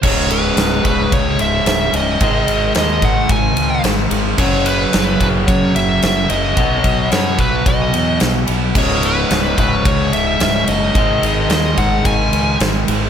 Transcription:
<<
  \new Staff \with { instrumentName = "Lead electric guitar" } { \time 4/4 \key gis \phrygian \tempo 4 = 110 cis''8 b'4 b'8 cis''8 e''8 e''8 dis''8~ | dis''4 dis''8 fis''8 gis''4 r4 | cis''8 b'4 b'8 cis''8 e''8 e''8 dis''8~ | dis''4 cis''8 b'8 dis''4 r4 |
cis''8 b'4 b'8 cis''8 e''8 e''8 dis''8~ | dis''4 dis''8 fis''8 gis''4 r4 | }
  \new Staff \with { instrumentName = "Overdriven electric guitar" } { \clef bass \time 4/4 \key gis \phrygian <cis, gis, cis>1 | <gis, dis gis>1 | <fis, cis fis>1 | <b, fis b>1 |
<cis, gis, cis>1 | <gis, dis gis>1 | }
  \new Staff \with { instrumentName = "Overdriven electric guitar" } { \clef bass \time 4/4 \key gis \phrygian <cis, gis, cis>2.~ <cis, gis, cis>8 <cis, gis, cis>8 | <gis, dis gis>2.~ <gis, dis gis>8 <gis, dis gis>8 | <fis, cis fis>2.~ <fis, cis fis>8 <fis, cis fis>8 | <b, fis b>2.~ <b, fis b>8 <b, fis b>8 |
<cis, gis, cis>2.~ <cis, gis, cis>8 <cis, gis, cis>8 | <gis, dis gis>2.~ <gis, dis gis>8 <gis, dis gis>8 | }
  \new Staff \with { instrumentName = "Overdriven electric guitar" } { \clef bass \time 4/4 \key gis \phrygian <cis, gis, cis>4. <cis, gis, cis>2~ <cis, gis, cis>8 | <gis, dis gis>4. <gis, dis gis>2~ <gis, dis gis>8 | <fis, cis fis>4. <fis, cis fis>2~ <fis, cis fis>8 | <b, fis b>4. <b, fis b>2~ <b, fis b>8 |
<cis, gis, cis>4. <cis, gis, cis>2~ <cis, gis, cis>8 | <gis, dis gis>4. <gis, dis gis>2~ <gis, dis gis>8 | }
  \new Staff \with { instrumentName = "Fingered electric bass" } { \clef bass \time 4/4 \key gis \phrygian cis,,4 cis,,8 cis,,8 cis,8 cis,,8 cis,,8 cis,,8 | gis,,8 gis,,8 dis,8 gis,,8 gis,,8 cis,8 gis,,8 gis,,8 | fis,,4 fis,,8 fis,,8 fis,8 fis,,8 fis,,8 fis,,8 | b,,8 b,,8 fis,8 b,,8 b,,8 e,8 b,,8 b,,8 |
cis,,4 cis,,8 cis,,8 cis,8 cis,,8 cis,,8 fis,,8 | gis,,8 gis,,8 dis,8 gis,,8 gis,,8 cis,8 gis,,8 gis,,8 | }
  \new DrumStaff \with { instrumentName = "Drums" } \drummode { \time 4/4 <cymc bd>8 cymr8 <cymr sn>8 <bd cymr>8 <bd cymr>8 cymr8 <cymr sn>8 cymr8 | <bd cymr>8 cymr8 <cymr sn>8 <bd cymr>8 <bd cymr>8 cymr8 <cymr sn>8 cymr8 | <cymc bd>8 cymr8 <cymr sn>8 <bd cymr>8 <bd cymr>8 cymr8 <cymr sn>8 cymr8 | <bd cymr>8 <bd cymr>8 <cymr sn>8 <bd cymr>8 <bd cymr>8 cymr8 <cymr sn>8 cymr8 |
<cymc bd>8 cymr8 <cymr sn>8 <bd cymr>8 <bd cymr>8 cymr8 <cymr sn>8 cymr8 | <bd cymr>8 cymr8 <cymr sn>8 <bd cymr>8 <bd cymr>8 cymr8 <cymr sn>8 cymr8 | }
>>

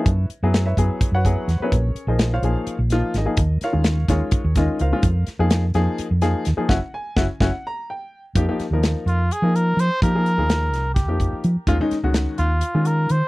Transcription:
<<
  \new Staff \with { instrumentName = "Muted trumpet" } { \time 7/8 \key ges \lydian \tempo 4 = 127 r2. r8 | r2. r8 | r2. r8 | r2. r8 |
r2. r8 | \key f \minor r4. f'8 aes'8 bes'8 c''8 | bes'2 g'4 r8 | r4. f'4 bes'8 c''8 | }
  \new Staff \with { instrumentName = "Grand piano" } { \time 7/8 \key ges \lydian << { <e' ces'' des'' e''>8 r8. <fes' ces'' des'' fes''>4 <ges' ces'' des'' ges''>4 <des' aes' bes' c'' des''>16~ | <des' aes' bes' c'' des''>8. <bes' c'' ees''>8 <f' c'' des'' f''>4 r8. <ees' aes' bes' ees''>8~ | <ees' aes' bes' ees''>8 <f' bes' des'' f''>4 <aes' bes' des''>4 <ees' aes' bes' ees''>8 <f' bes' c'' f''>8~ | <f' bes' c'' f''>8 r2. |
ges''8 aes''4 ges''8 bes''8 g''8. r16 | \key f \minor r2. r8 | r2. r8 | r2. r8 | } \\ { r8. <ges ces' fes' aes'>8 r16 <ges ces' fes' aes'>8. r16 <ges ces' fes' aes'>8 r16 <ges ces' fes' ces''>16 | r8. <f bes ees' aes'>8 r16 <f bes ees' aes'>8. r16 <f bes ees' f'>8 r16 <f bes ees' aes'>16 | r8. <ees aes des' f'>8 r16 <ees aes des' f'>8. r16 <ees aes des' f'>8 r16 <ees aes des' f'>16 | r8. <f bes ees' aes'>8 r16 <f bes ees' aes'>8. r16 <f bes ees' aes'>8 r16 <f bes ees' aes'>16 |
<des' e' ges'>8 r8 <des' e' ges'>8 <des' e' ges'>8 r4. | <f bes ees' g'>16 <f bes ees' g'>16 r16 <f bes ees' bes'>4 r8 <f bes ees' bes'>8. r8 | <f bes ees' g'>16 <f bes ees' aes'>16 r16 <f bes ees' aes'>4 r8 <f bes ees' g'>8. r8 | <ees aes des' f'>16 <ees aes des' ees'>16 r16 <ees aes des' ges'>4 r8 <ees aes des' f'>8. r8 | } >> }
  \new Staff \with { instrumentName = "Fingered electric bass" } { \clef bass \time 7/8 \key ges \lydian ges,8 r16 ges,8. ges,16 r8 ges,8 r16 fes,16 r16 | bes,,8 r16 bes,,8. bes,,16 r8 bes,,8 r16 aes,,16 r16 | ees,8 r16 ees,8. ees,16 r8 ees,8 r16 des,16 r16 | f,8 r16 f,8. f,16 r8 f,8 r16 ees,16 r16 |
ges,,16 r8. ges,,16 r16 ges,,16 r4. r16 | \key f \minor f,16 r8 ees,8 r16 f,8 r16 f8. f16 r16 | f8. ees,8. c,8. f,8 r16 f16 r16 | ees,16 r8 des,8 r16 ees,8 r16 ees8. ees16 r16 | }
  \new DrumStaff \with { instrumentName = "Drums" } \drummode { \time 7/8 <hh bd>8 hh8 <hh sn>8 <hh bd>8 <hh bd>8 <hh bd>8 <hh sn>8 | <hh bd>8 hh8 <hh sn>8 hh8 hh8 <hh sn>8 <hh sn>8 | <hh bd>8 <hh sn>8 <hh sn>8 <hh bd sn>8 <hh bd>8 <hh bd sn>8 hh8 | <hh bd>8 <hh sn>8 <hh sn>8 <hh sn>8 hh8 <hh sn>8 <hh sn>8 |
<bd sn>4 <bd sn>8 <bd sn>8 r4. | <hh bd>8 <hh sn>8 <hh sn>8 hh8 hh8 hh8 hh8 | <hh bd>8 hh8 <hh sn>8 <hh sn>8 <hh bd sn>8 <hh bd>8 hh8 | <hh bd>8 <hh sn>8 <hh sn>8 hh8 hh8 hh8 hh8 | }
>>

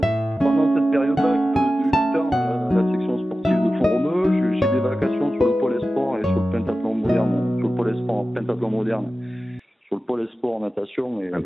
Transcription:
\new Staff \with { instrumentName = "Nylon-string guitar" } { \time 3/4 \key b \mixolydian \tempo 4 = 77 << { e''4. fis''8 gis''8 a''8 | fis''4. e''8 dis''4 | cis''4 b'4 cis''4 | dis''2 r4 | } \\ { a,8 <a cis'>4 <a cis'>4 <a cis'>8 | b,8 <fis dis'>4 <fis dis'>4 <fis dis'>8 | gis,8 <gis e'>4 <gis e'>8 fis,8 <a cis'>8 | <b, fis b>2. | } >> }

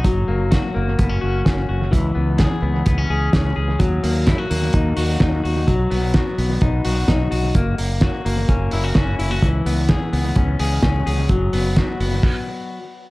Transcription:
<<
  \new Staff \with { instrumentName = "Clean electric guitar" } { \time 4/4 \key fis \mixolydian \tempo 4 = 128 fis8 ais8 fis'8 ais8 b16 cis'16 fis'8 cis'8 fis'8 | e8 b8 gis'8 b8 b16 cis'16 gis'8 cis'8 gis'8 | fis8 ais8 e'16 fis'16 ais8 dis'8 fis'8 dis'8 fis'8 | fis8 b8 fis'8 b8 dis'8 fis'8 dis'8 fis'8 |
ais8 ais8 fis'8 ais8 cis'8 e'16 fis'16 cis'8 e'16 fis'16 | e8 b8 gis'8 b8 cis'8 gis'8 cis'8 gis'8 | fis8 b8 fis'8 b8 r2 | }
  \new Staff \with { instrumentName = "Fretless electric bass" } { \clef bass \time 4/4 \key fis \mixolydian fis,,8 fis,,8. r16 fis,,8 fis,,8 fis,,8 r8 fis,,8 | cis,8 cis,8. r16 cis,8 cis,8 cis,8 cis,8 cis,8 | dis,8 dis,8. r16 dis,8 dis,8 dis,8 dis,8 dis,8 | b,,8 b,,8. r16 b,,8 b,,8 b,,8 b,,8 b,,8 |
fis,,8 fis,,8. r16 fis,,8 fis,,8 fis,,8 fis,,8 fis,,8 | cis,8 cis,8. r16 cis,8 cis,8 cis,8 cis,8 cis,8 | fis,,8 fis,,8. r16 fis,,8 r2 | }
  \new DrumStaff \with { instrumentName = "Drums" } \drummode { \time 4/4 <hh bd>4 <hh bd sn>4 <hh bd>4 <hh bd sn>4 | <hh bd>4 <hh bd sn>4 <hh bd>4 <hh bd sn>4 | <hh bd>8 hho8 <hh bd sn>8 hho8 <hh bd>8 hho8 <hh bd sn>8 hho8 | <hh bd>8 hho8 <hh bd sn>8 hho8 <hh bd>8 hho8 <hh bd sn>8 hho8 |
<hh bd>8 hho8 <hh bd sn>8 hho8 <hh bd>8 hho8 <hh bd sn>8 hho8 | <hh bd>8 hho8 <hh bd sn>8 hho8 <hh bd>8 hho8 <hh bd sn>8 hho8 | <hh bd>8 hho8 <hh bd sn>8 hho8 <cymc bd>4 r4 | }
>>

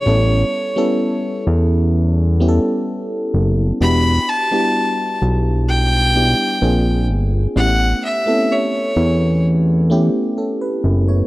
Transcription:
<<
  \new Staff \with { instrumentName = "Fiddle" } { \time 4/4 \key a \mixolydian \tempo 4 = 64 cis''4. r2 r8 | b''8 a''4 r8 g''4. r8 | fis''8 e''8 cis''4 r2 | }
  \new Staff \with { instrumentName = "FM electric piano" } { \time 4/4 \key a \mixolydian << { r1 | r1 | r2. <cis' a'>16 b'8 <e' cis''>16 | } \\ { <g b cis' e' a'>8. <g b cis' e' a'>4. r16 <g b cis' e' g' a'>4~ <g b cis' e' g' a'>16 r16 | <b d' e' fis' g'>8. <g b d' e' g'>4. r16 <g b d' e' g'>8 <ais bis d' eis' gis'>4 | <a b cis' e' g'>8. <a b c' cis' e' a'>4. r16 <a b cis' e' g'>4~ <a b cis' e' g'>16 r16 | } >> }
  \new Staff \with { instrumentName = "Analog synth bass" } { \clef bass \time 4/4 \key a \mixolydian a,,8 r4 e,4~ e,16 r8. fis,,8 | e,,8 r4 b,,4~ b,,16 r16 ais,,8 g,,8 | a,,8 r4 e,4~ e,16 r8. fis,,8 | }
>>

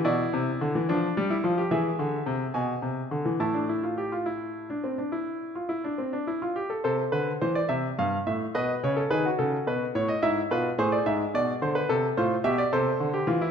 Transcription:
<<
  \new Staff \with { instrumentName = "Grand piano" } { \time 12/8 \key a \minor \tempo 4. = 72 << { d''2. e''4. gis''4. | a''1~ a''4. r8 | a'8 b'8 c''16 d''16 e''8 f''8 e''8 dis''8 cis''8 b'8 a'8 b'8 cis''16 dis''16 | e''8 b'8 c''16 d''16 e''8 d''8 c''16 b'16 r8 c''8 e''16 d''16 c''4. | } \\ { e'4. d'8. e'16 f'16 g'16 gis'2. | e'16 d'16 e'16 f'16 g'16 f'16 e'8. d'16 c'16 d'16 e'8. f'16 e'16 d'16 c'16 d'16 e'16 f'16 g'16 a'16 | c''2. b'8. a'16 gis'16 fis'4.~ fis'16 | e'8 f'8 gis'2 a'8 f'8 g'8 a'8. g'16 f'16 e'16 | } >> }
  \new Staff \with { instrumentName = "Grand piano" } { \clef bass \time 12/8 \key a \minor b,8 c8 d16 e16 f8 g8 f8 e8 d8 c8 b,8 c8 d16 e16 | a,1~ a,4. r8 | c8 d8 e8 c8 g,8 a,8 b,8 cis8 dis8 cis8 b,8 a,8 | gis,8 b,8 a,8 gis,8 b,8 d8 c8 a,8 b,8 c8 d8 e8 | }
>>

